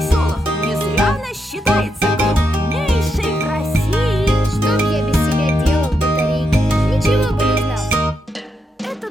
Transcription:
Already playing: D#3 A#3 D#4 G4
0.10 D#2 A#3 D#4 G4 A#4
0.29 muted steel-string acoustic guitar stroke
0.37 D#2
0.46 A#3 D#4 G4 D#5
0.62 D#3 A#3 D#4 G4, claves
0.81 G#4
0.97 G#1 G#3 C4 D#4 G4 G#4 C5 G#5, claves
1.66 G#1 G#3 C4 D#4 G4 G#4 C5 G#5, claves
2.02 G#1 G#3 C4 D#4 G4 G#4 C5 G#5, claves
2.19 G#1 G#3 C4 D#4 G4 G#4 C5 G#5, claves
2.36 D#2 D#3 A#3 D#4 G4
2.54 G4
2.72 claves
2.88 D#2 A#3 D#4 G4 A#4
3.06 muted steel-string acoustic guitar stroke
3.14 D#2
3.23 A#3 D#4 G4 D#5
3.40 D#3 A#3 D#4 G4, claves
3.75 G#1 D#3 C4 D#4 G#4, claves
3.93 D#4
4.27 G#1 G3 C4 D#4 G#4, claves
4.44 muted steel-string acoustic guitar stroke
4.53 G#1
4.62 G3 C4 D#4 G#4 D#5
4.79 C4 D#4 G#4, claves
5.14 D#2 D#3 A#3 D#4 G4
5.32 G4
5.49 claves
5.65 D#2 A#3 D#4 G4 A#4
5.83 muted steel-string acoustic guitar stroke
5.92 D#2
6.01 A#3 D#4 G4 D#5
6.18 D#3 A#3 D#4 G4, claves
6.52 G#1 D#3 C4 D#4 G#4, claves
6.71 D#4
7.04 G#1 G3 C4 D#4 G#4, claves
7.22 muted steel-string acoustic guitar stroke
7.30 G#1
7.39 G3 C4 D#4 G#4 D#5
7.57 C4 D#4 G#4, claves
7.91 D#2 D#3 A#3 D#4 G4 A#4 D#5, claves

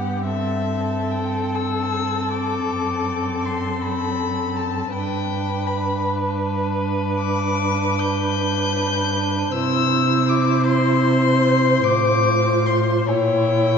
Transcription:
Already playing: G2 B3 G4 F#5
0.25 C4 A4 E5
1.11 G5
1.55 E6
2.32 D6
2.70 F#2
3.45 C6
3.82 B5
4.57 A5
4.93 G2 D4 B4 G5
5.67 B5
7.18 D6
8.00 G6
9.52 C3 E4 C5 E6
10.29 D6
10.67 C6
11.84 A2 F4 D6
12.66 C6
13.08 A#2 E4 C#5 G5

